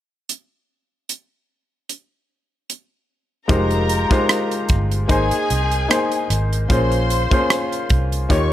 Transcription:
0.29 closed hi-hat
1.09 closed hi-hat
1.89 closed hi-hat
2.70 closed hi-hat
3.48 fingered electric bass F1, grand piano G#3 D#4 F4 G4 C5, string section A#4 A#5, kick, closed hi-hat
3.71 closed hi-hat
3.89 closed hi-hat
4.10 grand piano G#3 D#4 F4 G4 C5, muted fingered electric bass stroke, kick, cross-stick, closed hi-hat
4.29 cross-stick, closed hi-hat
4.51 closed hi-hat
4.69 fingered electric bass G1, kick, closed hi-hat
4.92 closed hi-hat
5.08 fingered electric bass G#1, grand piano A#3 D#4 G#4 C5, string section G#4 G#5, kick, closed hi-hat
5.31 muted fingered electric bass stroke, closed hi-hat
5.50 fingered electric bass C2, closed hi-hat
5.71 closed hi-hat
5.88 grand piano A#3 D#4 G#4 C5, cross-stick, closed hi-hat
6.12 closed hi-hat
6.30 fingered electric bass G#1, cross-stick, closed hi-hat
6.53 closed hi-hat
6.68 fingered electric bass A#1, grand piano A#3 C#4 F4 G#4 C5, string section C5 C6, kick, closed hi-hat
6.92 closed hi-hat
7.10 closed hi-hat
7.30 grand piano A#3 C#4 F4 G#4 C5, kick, closed hi-hat
7.50 cross-stick, closed hi-hat
7.72 closed hi-hat
7.89 fingered electric bass C2, kick, closed hi-hat
8.12 closed hi-hat
8.29 fingered electric bass D#2, grand piano A#3 D#4 F4 G4 C#5, string section C#5 C#6, kick, closed hi-hat

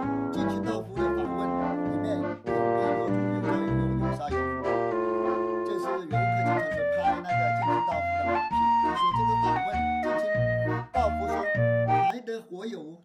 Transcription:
0.02 upright bass A1, euphonium E2, recorder C#4
0.34 upright bass G1, euphonium G2, accordion E3 A3 C#4, recorder E4
0.63 upright bass A1, euphonium A2, recorder E4
0.95 upright bass C#2, accordion E3 A3 C#4, recorder F4
0.99 euphonium A2
1.24 upright bass D2, euphonium F2, recorder C4
1.56 accordion F3 A3 D4
1.74 euphonium F2, recorder D4
1.85 upright bass G#1
2.18 accordion F3 A3 D4
2.46 upright bass G1, euphonium A#2, recorder G4
2.79 accordion G3 A#3 D4
3.07 upright bass A#1, euphonium G2, recorder D4
3.40 euphonium G2, accordion G3 A#3 D4, recorder E4
3.67 upright bass C2
3.99 accordion G3 C4 E4
4.28 upright bass E2, euphonium C3, recorder G4
4.59 accordion G3 C4 E4
4.63 euphonium A#2, recorder G4
4.91 euphonium A2, recorder F4
5.21 accordion A3 C4 F4
5.81 accordion A3 C4 F4
6.11 upright bass A#1, recorder F5
6.44 accordion A#3 D4 F4
6.57 recorder D#5
6.71 upright bass F2, recorder D#5
6.78 recorder D5
7.03 accordion A#3 D4 F4, recorder G5
7.29 upright bass A#1, recorder F5
7.62 accordion A#3 D4, recorder A#5
7.67 accordion F4
7.91 upright bass F2, recorder F5
8.24 accordion A#3 D4 F4
8.35 recorder A5
8.51 upright bass D#2, recorder A#5
8.83 accordion A#3 D#4 F#4
8.95 recorder C6
9.09 upright bass A#1, recorder C6
9.14 recorder A#5
9.42 accordion A#3 D#4 F#4
9.56 recorder F#5
9.72 upright bass D#2, recorder F#5
10.03 accordion A#3 D#4 F#4, recorder D#5
10.35 upright bass A#1
10.65 accordion A#3 D#4 F#4
10.94 upright bass D#2, recorder F5
11.26 accordion A#3 D#4 G4
11.43 recorder D#5
11.55 upright bass A#1, recorder D5
11.86 accordion A#3 D#4 G4, recorder G5

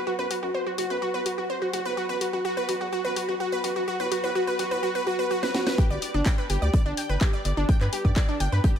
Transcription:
0.07 synth pluck F#4
0.19 analog synth bass F#2, synth pluck B4
0.31 synth pluck F#4, open hi-hat
0.43 analog synth bass F#2, synth pluck F#4
0.54 synth pluck C5
0.67 synth pluck F#4
0.78 analog synth bass F#1, synth pluck F#4, open hi-hat
0.90 analog synth bass F#2, synth pluck B4
1.02 synth pluck F#4
1.14 analog synth bass D1, synth pluck B4
1.26 synth pluck F#4, open hi-hat
1.38 analog synth bass D1, synth pluck F#4
1.50 synth pluck C5
1.62 synth pluck F#4
1.73 analog synth bass F#1, synth pluck F#4, open hi-hat
1.85 analog synth bass F#1, synth pluck B4
1.97 synth pluck F#4
2.09 analog synth bass A1, synth pluck B4
2.21 synth pluck F#4, open hi-hat
2.33 analog synth bass A1, synth pluck F#4
2.45 synth pluck F#4
2.57 synth pluck B4
2.69 analog synth bass A1, synth pluck F#4, open hi-hat
2.81 analog synth bass E2, synth pluck F#4
2.93 synth pluck F#4
3.05 analog synth bass A1, synth pluck B4
3.16 synth pluck F#4, open hi-hat
3.29 analog synth bass A1, synth pluck F#4
3.40 synth pluck F#4
3.52 synth pluck B4
3.64 analog synth bass A1, synth pluck F#4, open hi-hat
3.76 analog synth bass A1, synth pluck F#4
3.88 synth pluck F#4
4.00 analog synth bass A2, synth pluck B4
4.12 synth pluck F#4, open hi-hat
4.24 analog synth bass A2, synth pluck B4
4.35 synth pluck F#4
4.47 synth pluck B4
4.59 analog synth bass A1, synth pluck F#4, open hi-hat
4.71 analog synth bass A2, synth pluck B4
4.83 synth pluck F#4
4.95 synth pluck B4
5.07 synth pluck F#4
5.19 synth pluck B4
5.31 synth pluck F#4
5.43 synth pluck B4, snare
5.54 synth pluck F#4, snare
5.67 synth pluck B4, snare
5.78 synth pluck G4 G5, kick, closed hi-hat
5.90 analog synth bass G1, synth pluck D5 D6, closed hi-hat
6.02 synth pluck D5 D6, closed hi-hat, open hi-hat
6.14 analog synth bass G1, synth pluck D4 D5
6.26 synth pluck G5 G6, kick, snare, clap, closed hi-hat
6.38 synth pluck B4 B5
6.50 analog synth bass G1, synth pluck G4 G5, closed hi-hat, open hi-hat
6.62 analog synth bass D2, synth pluck D5 D6
6.73 synth pluck D5 D6, kick, closed hi-hat
6.86 analog synth bass G1, synth pluck D4 D5
6.97 synth pluck G5 G6, closed hi-hat, open hi-hat
7.09 analog synth bass G1, synth pluck B4 B5
7.20 synth pluck G4 G5, kick, snare, clap, closed hi-hat
7.33 synth pluck D5 D6
7.45 analog synth bass G1, synth pluck D5 D6, closed hi-hat, open hi-hat
7.57 analog synth bass G1, synth pluck D4 D5
7.69 synth pluck G5 G6, kick, closed hi-hat
7.81 analog synth bass G2, synth pluck B4 B5, clap
7.92 synth pluck G4 G5, closed hi-hat, open hi-hat
8.05 analog synth bass G2, synth pluck D5 D6, kick
8.16 synth pluck D5 D6, kick, snare, clap, closed hi-hat
8.29 synth pluck D4 D5
8.40 analog synth bass G1, synth pluck G5 G6, closed hi-hat, open hi-hat
8.52 analog synth bass G2, synth pluck B4 B5, snare
8.64 synth pluck G4 G5, kick, closed hi-hat
8.76 synth pluck D6

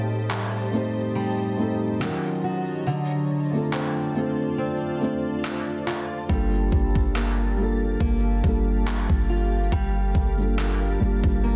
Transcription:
Already playing: steel-string acoustic guitar A2, felt piano A3 C4 D#4 G4 A4, ambient pad G4 C5 D#5 A5
0.30 steel-string acoustic guitar G3, clap
0.71 felt piano A3 C4 D#4 G4
0.76 felt piano C5
1.15 steel-string acoustic guitar G3
1.57 felt piano A3 C4 D#4 G4
1.62 felt piano A4
2.00 steel-string acoustic guitar D#3, felt piano F#3 C#4 D#4 F4, ambient pad F#3 C#5 D#5 A#5, clap
2.04 felt piano A#4
2.44 steel-string acoustic guitar F#4
2.87 steel-string acoustic guitar D3, ambient pad F4 C5 D5 A5
3.51 felt piano A3 C4 D4 F4
3.56 felt piano A4
3.73 steel-string acoustic guitar C4, clap
4.14 felt piano A3 C4 D4 F4
4.19 felt piano A4
4.58 steel-string acoustic guitar C4
5.00 felt piano A3 C4 D4 F4
5.04 felt piano C5
5.45 clap
5.87 steel-string acoustic guitar F4, clap
6.28 808-style bass G1, felt piano G3 A#3 D4 F4, steel-string acoustic guitar G3, ambient pad A#3 G4 F5, kick
6.33 felt piano A4
6.72 808-style bass G1, kick
6.95 kick
7.15 steel-string acoustic guitar A#3, clap
7.57 felt piano G3 A#3 D4 F4
7.61 felt piano A4
8.00 808-style bass G1, steel-string acoustic guitar A#3, kick
8.43 808-style bass G1, felt piano G3 A#3 D4 F4, kick
8.47 felt piano A4
8.88 clap
9.10 808-style bass G1, kick
9.30 steel-string acoustic guitar F4
9.72 808-style bass G1, steel-string acoustic guitar G3, ambient pad A5, kick
10.15 808-style bass G1, kick
10.37 felt piano G3 A#3 D4 F4
10.42 felt piano A4
10.58 steel-string acoustic guitar A#3, clap
10.99 808-style bass G1, felt piano G3 A#3 D4 F4
11.04 felt piano G4
11.24 808-style bass G1, kick
11.44 steel-string acoustic guitar A#3

